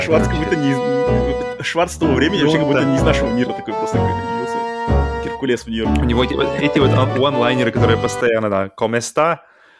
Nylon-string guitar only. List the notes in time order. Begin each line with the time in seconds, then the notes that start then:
0.10 B2 D3 A3 B3 G4
1.06 B2 D3 A3 B3 G4
2.01 B2 E3 G3 B3 E4
2.97 B2 E3 G3 B3 E4
3.92 C#3 F#3 A#3 C#4 F#4
4.87 C#3 F#3 A#3 C#4 F#4
5.84 D3 A3 D4 F#4
6.80 D3 A3 D4 F#4
7.76 G3 B3 E4